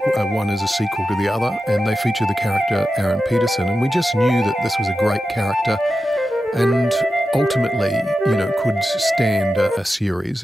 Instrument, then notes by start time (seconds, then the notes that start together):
flute
0.01 C5
0.16 G5
0.31 F5
0.44 G5
0.59 A5
0.72 F5
0.83 G5
0.96 A5
1.09 A#5
1.23 A5
1.38 G5
1.51 F5
1.65 C5
1.79 G5
1.93 F5
2.06 G5
2.19 A5
2.34 F5
2.48 G5
2.60 F5
2.75 D5
2.89 E5
3.03 D5
3.17 C5
3.31 B4
3.47 G5
3.61 F5
3.76 G5
3.89 A5
4.03 F5
4.15 B4
4.30 G5
4.42 A5
4.55 F5
4.69 G5
4.85 F5
4.97 C5
5.11 G5
5.24 F5
5.38 G5
5.50 A5
5.64 F5
5.77 D5
5.91 E5
6.04 D5
6.17 C5
6.30 A#4
6.44 A4
6.57 G4
6.72 E5
6.84 D5
6.96 E5
7.11 F5
7.27 D5
7.38 G4
7.51 E5
7.66 F5
7.79 D5
7.91 E5
8.05 D5
8.20 G4
8.33 E5
8.48 D5
8.61 E5
8.75 F5
8.88 D5
9.00 E5
9.14 F5
9.27 E5
9.40 D5
9.55 C5
9.70 A#4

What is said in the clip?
uh, one is a sequel to the other, and they feature the character Aaron Pedersen. And we just knew that this was a great character, and ultimately, you know, could stand a, a series.